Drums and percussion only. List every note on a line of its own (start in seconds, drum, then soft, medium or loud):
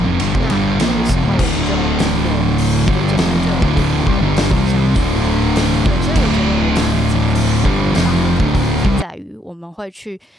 0.20 ride loud
0.35 kick loud
0.50 ride medium
0.80 snare loud
0.80 ride loud
1.09 kick loud
1.09 ride medium
1.39 kick loud
1.39 crash loud
1.99 snare loud
1.99 open hi-hat medium
2.58 open hi-hat medium
2.88 kick loud
3.18 snare loud
3.18 open hi-hat medium
3.62 kick loud
3.62 snare soft
3.77 kick loud
3.77 open hi-hat medium
4.07 kick loud
4.37 snare loud
4.37 open hi-hat medium
4.51 kick loud
4.96 kick loud
4.96 open hi-hat medium
5.56 snare loud
5.56 open hi-hat medium
5.86 kick loud
6.03 snare soft
6.16 kick loud
6.16 crash loud
6.76 snare loud
6.76 open hi-hat medium
7.35 open hi-hat medium
7.65 kick loud
7.95 snare loud
7.95 open hi-hat medium
8.40 kick loud
8.55 kick loud
8.55 open hi-hat medium
8.85 kick loud